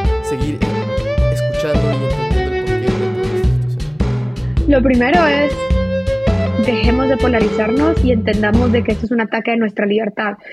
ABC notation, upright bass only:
X:1
M:4/4
L:1/8
Q:"Swing" 1/4=106
K:D
V:1 name="Upright bass" clef=bass
D,, A,, A,, A,, B,, D, B,, D, | D,, A,, A,, A,, B,, D, B,, B,,, | A,,, E,, E,, E,, F,, A,, F,, A,, | A,,, E,, E,, E,, F,, A,, F,, ^D,, |]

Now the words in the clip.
seguir eh, escuchando y entendiendo el porqué de toda esta situación. Lo primero es dejemos de polarizarnos y entendamos de que esto es un ataque a nuestra libertad.